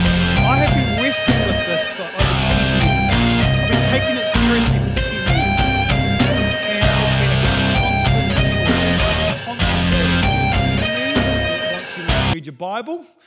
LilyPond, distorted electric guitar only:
\new Staff \with { instrumentName = "Distorted electric guitar" } { \clef bass \time 4/4 \key c \minor \tempo 4 = 97 f,8 c,8 c,8 r8 c,8 r4 c,8~ | c,8 c,8 bes,8 c,8 c,8 r8 bes,8 c,8 | r8 c,8 c,8 c,8 c,8 r8 c,4 | c,8 c,8 c,8 c,8 f,8 ees,8 r8 f,8~ |
f,8 c,8 c,8 r8 c,8 r4 c,8 | }